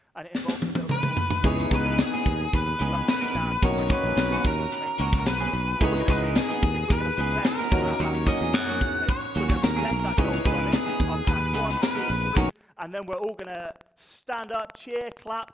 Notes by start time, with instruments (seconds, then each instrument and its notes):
0.35 snare
0.48 snare
0.62 high tom
0.75 high tom
0.89 lead electric guitar B4, mid tom
1.03 mid tom
1.17 floor tom
1.31 floor tom
1.44 fingered electric bass C#2, clean electric guitar E3 B3 D#4 G#4, grand piano B3 D#4 E4 G#4, lead electric guitar C#5, kick, closed hi-hat
1.58 muted clean electric guitar stroke, snare
1.71 fingered electric bass C#2, clean electric guitar E3 B3 D#4 G#4, grand piano B3 D#4 E4 G#4, lead electric guitar B4, kick, closed hi-hat
1.87 clean electric guitar E3 B3 D#4 A#4
1.98 lead electric guitar G#4, snare, closed hi-hat
2.14 clean electric guitar E3 B3 D#4 G#4
2.26 fingered electric bass D#2, muted clean electric guitar stroke, kick, closed hi-hat
2.41 muted clean electric guitar stroke
2.53 fingered electric bass D#2, lead electric guitar B4, muted clean electric guitar stroke, kick, closed hi-hat
2.66 muted clean electric guitar stroke
2.79 fingered electric bass C#2, clean electric guitar E3 B3 D#4 G#4, closed hi-hat
2.93 clean electric guitar E3 B3 D#4 G#4
3.07 lead electric guitar B4, muted clean electric guitar stroke, snare, closed hi-hat
3.21 clean electric guitar E3 B3 D#4 A#4, snare
3.35 fingered electric bass A#1, muted clean electric guitar stroke, closed hi-hat
3.49 muted clean electric guitar stroke
3.62 fingered electric bass B1, clean electric guitar D#3 A#3 C#4 F#4, grand piano C#4 D#4 F#4 A#4, lead electric guitar C#5, kick, closed hi-hat
3.77 muted clean electric guitar stroke, snare
3.89 clean electric guitar D#3 A#3 C#4 F#4, grand piano C#4 D#4 F#4 C#5, lead electric guitar B4, kick, closed hi-hat
4.04 fingered electric bass A#1, clean electric guitar D#3 A#3 C#4 G#4
4.17 fingered electric bass B1, muted clean electric guitar stroke, snare, closed hi-hat
4.32 clean electric guitar D#3 A#3 C#4 F#4
4.45 fingered electric bass D#2, lead electric guitar A#4, muted clean electric guitar stroke, kick, closed hi-hat
4.60 muted clean electric guitar stroke
4.72 muted clean electric guitar stroke, closed hi-hat
4.86 muted clean electric guitar stroke
4.98 fingered electric bass C#2, clean electric guitar D#3 A#3 C#4 F#4, closed hi-hat
5.12 clean electric guitar D#3 A#3 C#4 F#4, kick, snare
5.19 lead electric guitar A#4
5.26 fingered electric bass B1, lead electric guitar B4, snare, closed hi-hat
5.41 clean electric guitar D#3 A#3 C#4 G#4
5.53 fingered electric bass B1, muted clean electric guitar stroke, closed hi-hat
5.68 muted clean electric guitar stroke
5.80 fingered electric bass C#2, clean electric guitar E3 B3 D#4 G#4, grand piano D#4 E4 G#4 B4, lead electric guitar C#5, kick, closed hi-hat
5.95 muted clean electric guitar stroke, snare
6.08 fingered electric bass C#2, clean electric guitar E3 B3 D#4 G#4, grand piano D#4 E4 G#4 B4, lead electric guitar B4, kick, closed hi-hat
6.23 clean electric guitar E3 B3 D#4 A#4
6.35 lead electric guitar G#4, muted clean electric guitar stroke, snare, closed hi-hat
6.49 clean electric guitar E3 B3 D#4 G#4
6.63 fingered electric bass D#2, kick, closed hi-hat
6.78 muted clean electric guitar stroke
6.90 fingered electric bass D#2, lead electric guitar B4, muted clean electric guitar stroke, kick, closed hi-hat
7.05 muted clean electric guitar stroke
7.17 fingered electric bass C#2, clean electric guitar E3 B3 D#4 G#4, closed hi-hat
7.32 clean electric guitar E3 B3 D#4 G#4
7.44 lead electric guitar A#4, muted clean electric guitar stroke, snare, closed hi-hat
7.59 clean electric guitar E3 B3 D#4 A#4
7.71 fingered electric bass D#2, grand piano C#4 D#4 F#4 A#4, muted clean electric guitar stroke, kick, open hi-hat
7.86 muted clean electric guitar stroke, snare
7.99 fingered electric bass D#2, clean electric guitar F#3 A#3 C#4 F#4, lead electric guitar C#5, closed hi-hat
8.13 muted clean electric guitar stroke, snare
8.26 clean electric guitar F#3 A#3 C#4 F#4, grand piano C#4 D#4 F#4 A#4, lead electric guitar D#5, kick, closed hi-hat
8.41 fingered electric bass E2, clean electric guitar F#3 A#3 C#4 G#4
8.53 fingered electric bass F#2, lead electric guitar F#5, snare, closed hi-hat
8.68 clean electric guitar F#3 A#3 C#4 F#4
8.81 fingered electric bass E2, muted clean electric guitar stroke, kick, closed hi-hat
8.95 muted clean electric guitar stroke
9.09 lead electric guitar C#5, muted clean electric guitar stroke, kick, closed hi-hat
9.23 muted clean electric guitar stroke
9.35 fingered electric bass D#2, clean electric guitar F#3 A#3 C#4 F#4, closed hi-hat
9.49 clean electric guitar F#3 A#3 C#4 F#4, kick, snare
9.63 fingered electric bass D#2, lead electric guitar A#4, muted clean electric guitar stroke, snare, closed hi-hat
9.76 clean electric guitar F#3 A#3 C#4 G#4, snare
9.90 fingered electric bass B1, muted clean electric guitar stroke, open hi-hat
10.04 muted clean electric guitar stroke, snare
10.17 fingered electric bass C#2, clean electric guitar E3 B3 D#4 G#4, grand piano D#4 E4 G#4 B4, lead electric guitar C#5, kick, closed hi-hat
10.31 muted clean electric guitar stroke, snare
10.45 fingered electric bass C#2, clean electric guitar E3 B3 D#4 G#4, grand piano D#4 E4 G#4 B4, lead electric guitar B4, kick, closed hi-hat
10.59 clean electric guitar E3 B3 D#4 A#4
10.72 lead electric guitar G#4, muted clean electric guitar stroke, snare, closed hi-hat
10.86 clean electric guitar E3 B3 D#4 G#4
11.00 fingered electric bass D#2, muted clean electric guitar stroke, kick, closed hi-hat
11.14 muted clean electric guitar stroke
11.27 fingered electric bass D#2, lead electric guitar B4, muted clean electric guitar stroke, kick, closed hi-hat
11.41 muted clean electric guitar stroke
11.54 fingered electric bass C#2, clean electric guitar E3 B3 D#4 G#4, closed hi-hat
11.68 clean electric guitar E3 B3 D#4 G#4, snare
11.81 lead electric guitar B4, muted clean electric guitar stroke, snare, closed hi-hat
11.95 clean electric guitar E3 B3 D#4 A#4
12.09 fingered electric bass A#1, muted clean electric guitar stroke, open hi-hat
12.22 muted clean electric guitar stroke
12.35 fingered electric bass B1, clean electric guitar D#3 A#3 C#4 F#4, grand piano C#4 D#4 F#4 A#4, lead electric guitar C#5, kick, closed hi-hat